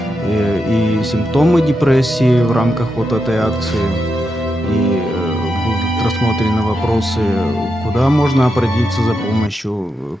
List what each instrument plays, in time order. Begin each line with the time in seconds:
Already playing: cello section F3, viola section B3 B4, violin section D5 F5
0.10 double bass section E1, cello section E3, violin section B4 E5
0.53 viola section B3 B4
0.93 double bass section E1
1.34 cello section D3, viola section B3 B4, violin section B4 D5
1.76 double bass section B1, cello section D#3, violin section B4 D#5
2.19 viola section B3 A4
2.59 double bass section B1
2.98 cello section E3, viola section B3 A4, violin section C5 E5
3.40 double bass section E2, viola section B3 G4
3.82 viola section B3 G4
4.23 double bass section E2
4.65 cello section B2, viola section B3 G4, violin section G4 B4
5.09 double bass section F2, cello section B3, viola section D4 A4, violin section G5 B5
5.54 viola section D4 A4
5.94 double bass section F2, viola section D4 A4
6.36 viola section D4 A4
6.74 double bass section F2, cello section A3, viola section D4 A4, violin section F5 A5
7.15 viola section D4 A4
7.54 double bass section F2, viola section D4 A4
7.95 viola section D4 A4, cello section D4, violin section B5 D6
8.35 double bass section F#2, cello section C#4, viola section D#4 B4, violin section A5 C#6
8.78 viola section D#4 B4
9.17 double bass section F#2, cello section B3, viola section D#4 B4, violin section F#5 B5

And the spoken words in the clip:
и, и симптомы депрессии в рамках вот этой акции, и э, будут рассмотрены вопросы, куда можно обратиться за помощью,